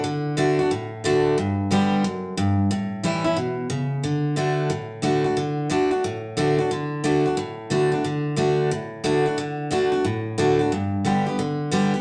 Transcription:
0.04 D3
0.37 D3 A3 D4 F#4
0.59 D4 F#4
0.71 A2
1.04 D3 A3 D4 F#4
1.38 G2
1.71 D3 G3 B3 G4
2.04 F#2
2.37 G2
2.71 A2
3.03 E3 G3 C#4 E4
3.24 C#4 E4
3.37 B2
3.70 C#3
4.03 D3
4.36 D3 A3 D4 F#4
4.70 A2
5.02 D3 A3 D4 F#4
5.24 D4 F#4
5.37 D3
5.70 D3 A3 D4 F#4
5.91 D4 F#4
6.04 A2
6.37 D3 A3 D4 F#4
6.58 D4 F#4
6.71 D3
7.04 D3 A3 D4 F#4
7.26 D4 F#4
7.37 A2
7.70 D3 A3 D4 F#4
7.92 D4 F#4
8.04 D3
8.36 D3 A3 D4 F#4
8.71 A2
9.04 D3 A3 D4 F#4
9.26 D4 F#4
9.38 D3
9.71 D3 A3 D4 F#4
9.92 D4 F#4
10.05 A2
10.38 D3 A3 D4 F#4
10.59 D4 F#4
10.72 G2
11.05 D3 G3 B3 G4
11.26 B3 G4
11.39 D3
11.71 D3 G3 B3 G4
11.94 B3 G4

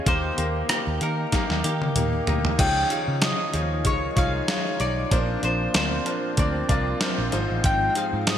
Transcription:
Already playing: G#3 C#4
0.06 D#2 D#3 A#3 D#4 G4 A#4 C5, kick, closed hi-hat
0.37 D#2 A#3 D#4 G4 A#4, closed hi-hat
0.69 A#3 D#4 G4 A#4, cross-stick, closed hi-hat
0.87 D#2
1.01 D#3 A#3 D#4 G4 A#4, closed hi-hat
1.32 A#3 D#4 G4 A#4, kick, snare, closed hi-hat
1.50 D#2, snare
1.64 D#3 A#3 D#4 G4 A#4, closed hi-hat
1.82 high tom
1.95 D#2 A#3 D#4 G4 A#4, closed hi-hat, mid tom
2.27 D2 A#3 D#4 G4 A#4, closed hi-hat, floor tom
2.45 floor tom
2.58 C#2 C#3 D#3 F3 D#4 F4 G#4 C#5 G5, kick, closed hi-hat, crash
2.90 F3 D#4 F4 G#4 C#5 F5, closed hi-hat
3.08 C#3
3.21 G#3 D#4 F4 G#4 C#5 D#5, snare, closed hi-hat
3.53 D#2 F3 D#4 F4 G#4 C#5, closed hi-hat
3.84 C#2 G#3 D#4 F4 G#4 C#5, kick, closed hi-hat
4.16 C2 F3 D#4 F4 G#4 C#5 F5, kick, closed hi-hat
4.48 G#3 D#4 F4 G#4 C#5, snare, closed hi-hat
4.79 B1 D#4 F4 G#4 C#5 D5, closed hi-hat
5.11 A#1 A#2 F3 A#3 C4 D4 F4 A#4 C5, kick, closed hi-hat
5.43 A#1 F3 D4 F4 A#4 C5, closed hi-hat
5.74 D2 C4 D4 F4 A#4 C5, snare, closed hi-hat
6.06 F3 D4 F4 A#4 C5, closed hi-hat
6.37 D2 C4 D4 F4 A#4 C5 D5, kick, closed hi-hat
6.69 C2 F3 D4 F4 A#4 D5, kick, closed hi-hat
7.00 C4 D4 F4 A#4 C5, snare, closed hi-hat
7.18 A#1
7.32 G#1 G#2 F3 G#3 D#4 F4 G#4 C5, closed hi-hat
7.50 A1
7.64 G#1 F3 D#4 G5, kick, closed hi-hat
7.95 F3 D#4 F4 G#4 C5 F5, closed hi-hat
8.13 G#2
8.27 C4 D#4 F4 G#4 C5 D#5, snare, closed hi-hat

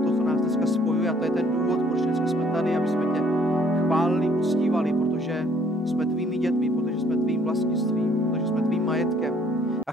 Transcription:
Already playing: E3 A3 B3 C#4 F#4
2.02 G#3 D4
5.96 A3 C#4

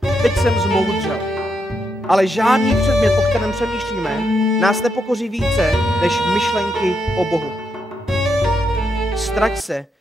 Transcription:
0.02 A1 C#4 C#5, darbuka dum
0.09 C#4 D5
0.13 C#5
0.19 D4 D5
0.25 C#5
0.30 D5
0.36 E2 A#4, darbuka dum
0.70 A3 A4, darbuka ka
1.04 G3 G4, darbuka ka
1.20 G3 G4, darbuka ka
1.37 darbuka tek
1.70 A2, darbuka ka
2.04 darbuka tek
2.38 A3 A4, darbuka ka
2.55 darbuka ka
2.70 A1 D4 D5, darbuka dum
3.04 A1, darbuka dum
3.17 D4
3.22 C#4
3.31 C#5
3.36 A#3 A#4, darbuka ka
3.72 darbuka ka
3.88 A#3, darbuka ka
4.03 A3 A4, darbuka tek
4.13 A#4
4.18 A3 A4
4.40 darbuka ka
4.73 darbuka tek
5.06 darbuka ka
5.23 darbuka ka
5.38 A1 C#4 C#5, darbuka dum
5.58 D4 D5
5.72 E2 A#3 A#4, darbuka dum
5.81 A#3
5.88 A#3
5.95 A#3
6.03 A#3, darbuka ka
6.10 A#3
6.19 A#3
6.27 A#3
6.34 A#3
6.40 A#3, darbuka ka
6.49 A#3
6.57 A#3, darbuka ka
6.74 A3 A4, darbuka tek
7.07 A2, darbuka ka
7.25 darbuka ka
7.42 darbuka tek
7.59 darbuka ka
7.74 darbuka tek
7.91 darbuka ka
8.08 A1 C#4 C#5, darbuka dum
8.25 D5
8.41 A1 A#4, darbuka dum
8.68 A#4
8.75 A3 A4, darbuka ka
9.09 G4, darbuka ka
9.26 G3 G4, darbuka ka
9.43 darbuka tek

